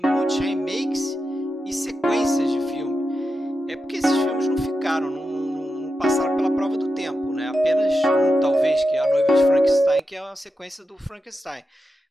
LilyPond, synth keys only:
\new Staff \with { instrumentName = "Synth keys" } { \time 4/4 \key ees \minor \tempo 4 = 120 <des' ees' ges'>1 | <des' ees' f'>1 | <des' ees' ges'>1 | <des' ees' ges'>1 |
<des' ees' ges'>4 r4. <des' ees' ges'>4 r8 | }